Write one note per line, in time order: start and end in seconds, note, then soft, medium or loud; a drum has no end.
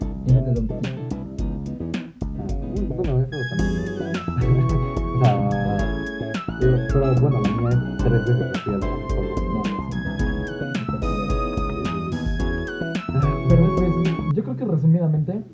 0.00 0.30 C2 medium
0.00 0.13 D4 medium
0.00 0.13 E4 medium
0.00 0.13 A4 medium
0.00 kick medium
0.00 closed hi-hat medium
0.14 muted clean electric guitar stroke soft
0.28 0.51 C3 loud
0.28 0.44 D4 medium
0.28 0.42 E4 medium
0.28 0.41 A4 loud
0.28 kick loud
0.28 closed hi-hat medium
0.42 muted clean electric guitar stroke soft
0.55 muted clean electric guitar stroke soft
0.55 kick medium
0.55 closed hi-hat medium
0.69 0.81 B2 medium
0.69 0.82 D4 medium
0.69 0.82 E4 medium
0.69 0.82 A4 medium
0.83 0.95 C3 medium
0.83 muted clean electric guitar stroke soft
0.83 snare loud
0.83 closed hi-hat medium
0.97 1.10 D4 medium
0.97 1.10 E4 medium
0.97 1.12 A4 medium
1.11 1.22 C2 medium
1.11 1.23 D4 medium
1.11 1.23 E4 medium
1.11 1.24 B4 medium
1.11 closed hi-hat medium
1.25 1.36 C2 medium
1.38 1.72 C#2 loud
1.38 1.54 E3 medium
1.38 1.54 B3 medium
1.38 1.55 D#4 medium
1.38 kick loud
1.38 closed hi-hat medium
1.66 1.78 E3 soft
1.66 1.78 B3 medium
1.66 1.78 D#4 medium
1.66 closed hi-hat medium
1.79 1.91 E2 medium
1.79 1.92 E3 medium
1.79 1.92 B3 medium
1.79 1.92 D#4 medium
1.93 2.09 E3 medium
1.93 2.07 B3 medium
1.93 2.06 D#4 medium
1.93 snare loud
1.93 closed hi-hat medium
2.07 muted clean electric guitar stroke soft
2.21 2.44 C#2 medium
2.21 muted clean electric guitar stroke soft
2.21 kick medium
2.21 closed hi-hat medium
2.35 2.47 E3 soft
2.35 2.47 B3 soft
2.35 2.47 D#4 medium
2.49 2.71 C#3 loud
2.49 muted clean electric guitar stroke soft
2.49 kick loud
2.49 closed hi-hat medium
2.62 2.75 E3 medium
2.62 2.76 B3 medium
2.62 2.76 D#4 medium
2.76 2.88 E3 medium
2.76 2.89 B3 medium
2.76 2.89 D#4 medium
2.76 kick medium
2.76 closed hi-hat medium
2.90 3.01 B2 medium
2.90 muted clean electric guitar stroke soft
3.04 kick loud
3.04 snare medium
3.32 3.79 G#6 medium
3.58 3.81 E2 loud
3.58 3.98 B3 medium
3.58 3.74 C#4 medium
3.58 3.99 E4 medium
3.58 3.99 F#4 medium
3.58 3.72 F#4 medium
3.58 3.99 G#4 medium
3.58 3.71 G#4 loud
3.58 3.99 C#5 medium
3.58 kick loud
3.58 closed hi-hat medium
3.58 crash loud
3.78 3.88 A6 medium
3.86 3.97 G#6 medium
3.86 muted clean electric guitar stroke medium
3.86 closed hi-hat medium
3.96 4.06 F#6 medium
4.00 4.11 E3 loud
4.00 4.13 C#4 medium
4.00 4.13 F#4 medium
4.00 4.12 B4 medium
4.05 4.16 G#6 medium
4.14 4.41 E6 loud
4.14 snare loud
4.14 closed hi-hat loud
4.27 4.39 E2 medium
4.27 muted clean electric guitar stroke medium
4.41 4.75 E3 loud
4.41 4.54 B3 medium
4.41 4.55 C#4 medium
4.41 4.54 E4 medium
4.41 4.55 F#4 medium
4.41 4.55 G#4 medium
4.41 4.55 B4 medium
4.41 4.55 E5 medium
4.41 5.48 C#6 medium
4.41 kick loud
4.41 closed hi-hat medium
4.55 4.68 C#4 soft
4.55 4.68 F#4 medium
4.55 4.67 G#4 medium
4.68 5.22 B3 medium
4.68 5.22 E4 medium
4.68 5.22 F#4 medium
4.68 5.22 G#4 medium
4.68 5.22 E5 medium
4.68 muted clean electric guitar stroke medium
4.68 kick loud
4.68 closed hi-hat loud
4.82 4.95 C#4 medium
4.82 4.96 F#4 medium
4.82 4.96 G#4 loud
4.96 5.19 E2 medium
4.96 muted clean electric guitar stroke soft
4.96 kick loud
4.96 closed hi-hat medium
5.10 muted clean electric guitar stroke soft
5.24 5.39 C#4 medium
5.24 5.37 F#4 medium
5.24 5.36 G#4 medium
5.24 snare loud
5.24 closed hi-hat medium
5.38 5.49 C#2 loud
5.38 muted clean electric guitar stroke soft
5.51 5.63 G1 loud
5.51 6.36 G#6 loud
5.51 muted clean electric guitar stroke medium
5.51 closed hi-hat loud
5.65 5.77 G#1 loud
5.65 5.77 C#4 soft
5.65 5.78 F#4 medium
5.65 5.77 B4 medium
5.79 6.02 A1 loud
5.79 6.19 A3 medium
5.79 5.94 C#4 medium
5.79 6.19 C#4 medium
5.79 6.19 E4 medium
5.79 5.92 E4 medium
5.79 6.19 G#4 medium
5.79 5.91 G#4 loud
5.79 6.19 C#5 medium
5.79 kick loud
5.79 closed hi-hat medium
5.92 muted clean electric guitar stroke medium
6.06 muted clean electric guitar stroke soft
6.06 closed hi-hat medium
6.20 6.32 A2 loud
6.20 6.32 C#4 medium
6.20 6.33 E4 medium
6.20 6.32 G#4 medium
6.34 6.50 E6 loud
6.34 muted clean electric guitar stroke soft
6.34 snare loud
6.34 closed hi-hat medium
6.47 6.59 A1 loud
6.47 6.78 F#6 medium
6.47 muted clean electric guitar stroke soft
6.61 6.95 A2 loud
6.61 6.75 A3 medium
6.61 6.75 C#4 medium
6.61 6.75 E4 medium
6.61 6.74 E4 medium
6.61 6.75 G#4 medium
6.61 6.75 G#4 loud
6.61 6.75 D#5 medium
6.61 kick loud
6.61 closed hi-hat medium
6.75 6.88 C#4 medium
6.75 6.88 E4 medium
6.75 6.87 A4 medium
6.75 6.91 G#6 loud
6.89 7.42 A3 medium
6.89 7.42 C#4 medium
6.89 7.42 E4 medium
6.89 7.42 G#4 medium
6.89 7.42 C#5 medium
6.89 7.03 E6 medium
6.89 muted clean electric guitar stroke soft
6.89 kick loud
6.89 closed hi-hat loud
7.02 7.15 C#4 medium
7.02 7.16 E4 medium
7.02 7.16 G#4 loud
7.02 7.16 E6 loud
7.17 7.39 A1 medium
7.17 muted clean electric guitar stroke soft
7.17 closed hi-hat medium
7.30 7.67 C#6 medium
7.30 muted clean electric guitar stroke soft
7.44 7.67 B1 medium
7.44 7.59 C#4 medium
7.44 7.58 E4 loud
7.44 7.57 G#4 medium
7.44 snare loud
7.44 closed hi-hat loud
7.58 muted clean electric guitar stroke medium
7.65 7.74 F6 medium
7.71 7.94 B1 loud
7.71 8.56 F#6 loud
7.71 muted clean electric guitar stroke soft
7.71 closed hi-hat loud
7.85 7.98 C#4 medium
7.85 7.98 E4 medium
7.85 7.97 G#4 medium
7.99 8.22 C2 loud
7.99 8.39 A3 medium
7.99 8.14 D4 medium
7.99 8.39 D4 medium
7.99 8.39 E4 medium
7.99 8.13 E4 medium
7.99 8.39 G4 medium
7.99 8.12 A4 medium
7.99 8.39 C5 medium
7.99 kick loud
7.99 closed hi-hat medium
8.13 muted clean electric guitar stroke soft
8.26 muted clean electric guitar stroke medium
8.26 closed hi-hat medium
8.40 8.52 C3 loud
8.40 8.53 D4 medium
8.40 8.53 E4 medium
8.40 8.52 B4 medium
8.54 8.82 E6 loud
8.54 muted clean electric guitar stroke soft
8.54 snare loud
8.54 closed hi-hat loud
8.68 8.79 C2 loud
8.68 muted clean electric guitar stroke soft
8.81 9.16 C3 loud
8.81 8.95 A3 medium
8.81 8.95 D4 medium
8.81 8.95 E4 medium
8.81 8.95 E4 loud
8.81 8.95 G4 medium
8.81 8.95 B4 loud
8.81 8.95 C5 medium
8.81 9.88 C6 loud
8.81 kick medium
8.81 closed hi-hat medium
8.95 9.08 D4 soft
8.95 9.08 E4 medium
8.95 9.07 A4 medium
9.09 9.62 A3 medium
9.09 9.62 D4 medium
9.09 9.62 E4 medium
9.09 9.63 G4 medium
9.09 9.63 C5 medium
9.09 muted clean electric guitar stroke soft
9.09 kick loud
9.09 closed hi-hat medium
9.23 9.35 D4 medium
9.23 9.36 E4 medium
9.23 9.36 A4 medium
9.37 9.59 E2 medium
9.37 kick loud
9.37 closed hi-hat medium
9.50 muted clean electric guitar stroke soft
9.64 9.80 D4 medium
9.64 9.78 E4 medium
9.64 9.77 A4 medium
9.64 snare loud
9.64 closed hi-hat loud
9.78 9.89 C2 medium
9.78 muted clean electric guitar stroke soft
9.91 10.03 B1 loud
9.91 10.49 G#6 loud
9.91 muted clean electric guitar stroke soft
9.91 closed hi-hat medium
10.05 10.17 C2 medium
10.05 10.18 D4 medium
10.05 10.18 E4 medium
10.05 10.17 B4 medium
10.19 10.42 C#2 loud
10.19 10.35 E3 medium
10.19 10.59 B3 medium
10.19 10.33 B3 medium
10.19 10.59 D#4 medium
10.19 10.32 D#4 medium
10.19 10.59 E4 medium
10.19 10.59 G#4 medium
10.19 10.26 B4 medium
10.19 kick loud
10.19 closed hi-hat loud
10.26 10.63 C#5 medium
10.33 muted clean electric guitar stroke soft
10.47 10.76 F#6 loud
10.47 muted clean electric guitar stroke soft
10.47 closed hi-hat medium
10.60 10.72 C#3 loud
10.60 10.73 E3 medium
10.60 10.73 B3 medium
10.60 10.73 D#4 medium
10.74 11.02 E6 loud
10.74 snare loud
10.74 closed hi-hat loud
10.88 10.99 C#2 loud
10.88 muted clean electric guitar stroke soft
11.01 11.36 C#3 loud
11.01 11.16 E3 medium
11.01 11.15 B3 medium
11.01 11.15 B3 loud
11.01 11.15 D#4 medium
11.01 11.15 E4 medium
11.01 11.15 G#4 medium
11.01 11.15 D#5 medium
11.01 12.08 D#6 loud
11.01 kick loud
11.01 open hi-hat medium
11.17 11.28 E3 soft
11.29 11.82 B3 medium
11.29 11.82 D#4 medium
11.29 11.83 E4 medium
11.29 11.83 G#4 medium
11.29 11.83 C#5 medium
11.29 kick loud
11.29 closed hi-hat medium
11.43 11.56 E3 medium
11.43 11.56 B3 medium
11.43 11.56 D#4 medium
11.57 11.80 C#2 medium
11.57 kick loud
11.57 closed hi-hat medium
11.71 muted clean electric guitar stroke soft
11.84 12.07 E2 medium
11.84 muted clean electric guitar stroke soft
11.84 snare loud
11.84 closed hi-hat loud
11.98 muted clean electric guitar stroke soft
12.11 12.35 D#2 loud
12.11 12.27 E3 medium
12.11 12.25 B3 loud
12.11 12.24 D#4 medium
12.11 12.69 G#6 loud
12.11 open hi-hat loud
12.25 muted clean electric guitar stroke soft
12.25 kick loud
12.39 12.62 E2 loud
12.39 12.79 B3 medium
12.39 12.55 C#4 medium
12.39 12.79 E4 medium
12.39 12.79 F#4 medium
12.39 12.53 F#4 medium
12.39 12.80 G#4 medium
12.39 12.52 G#4 medium
12.39 12.80 C#5 medium
12.39 kick loud
12.39 closed hi-hat medium
12.53 muted clean electric guitar stroke soft
12.67 12.97 F#6 loud
12.67 muted clean electric guitar stroke soft
12.67 closed hi-hat medium
12.80 12.92 E3 loud
12.80 12.93 C#4 medium
12.80 12.93 F#4 medium
12.80 12.93 B4 medium
12.94 13.24 E6 loud
12.94 muted clean electric guitar stroke soft
12.94 snare loud
12.94 closed hi-hat medium
13.08 13.20 E2 loud
13.08 muted clean electric guitar stroke medium
13.22 13.56 E3 loud
13.22 13.35 B3 medium
13.22 13.36 C#4 medium
13.22 13.35 E4 medium
13.22 13.35 F#4 medium
13.22 13.36 G#4 medium
13.22 13.35 B4 medium
13.22 13.36 C#5 medium
13.22 14.31 C#6 loud
13.22 kick medium
13.22 closed hi-hat medium
13.36 13.48 C#4 medium
13.36 13.48 F#4 medium
13.36 13.48 G#4 medium
13.49 14.03 B3 medium
13.49 14.03 E4 medium
13.49 14.03 F#4 medium
13.49 14.03 G#4 medium
13.49 14.03 C#5 medium
13.49 muted clean electric guitar stroke soft
13.49 kick loud
13.49 closed hi-hat medium
13.63 13.76 C#4 medium
13.63 13.76 F#4 medium
13.63 13.77 G#4 loud
13.77 14.00 E2 medium
13.77 muted clean electric guitar stroke soft
13.77 kick medium
13.77 closed hi-hat medium
13.91 muted clean electric guitar stroke medium
14.04 14.20 C#4 medium
14.04 14.18 F#4 medium
14.04 14.17 G#4 loud
14.04 snare loud
14.04 closed hi-hat medium
14.18 14.30 C#2 loud
14.18 muted clean electric guitar stroke soft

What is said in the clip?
Y no te dan tu título. Ah, bueno, eso también en la mía. o sea, digo, pero bueno, la mía es tres veces, la tuya nada más son dos. Nada más son dos. Sí, está culera. Sí, eso sí. Ah, pues Pero bueno, pues, yo creo que resumidamente,